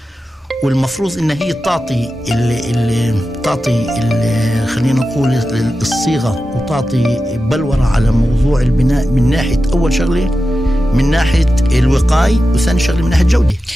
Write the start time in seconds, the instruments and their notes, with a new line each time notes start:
0.50 ambient pad F3 C4 D4 A4 D5, synth pluck C5
1.41 synth pluck D5
1.64 synth pluck E5
2.31 synth pluck F5
3.44 synth pluck C5
3.66 synth pluck D5
3.88 synth pluck F5
4.11 ambient pad A#3 A4, synth pluck D5
5.02 synth pluck E5
5.24 synth pluck F5
5.92 ambient pad G3 C4 C5 D5, synth pluck G5
7.05 synth pluck D5
7.72 808-style bass D1, ambient pad F3 C4 D4 A4 D5, impact
8.40 808-style bass D1
9.19 808-style bass A1
9.36 808-style bass D1
9.53 808-style bass D1
10.66 808-style bass D1
11.11 808-style bass A1
11.33 808-style bass A#1, ambient pad A#3
12.01 808-style bass A#1
13.14 808-style bass C2, ambient pad G3 C4 C5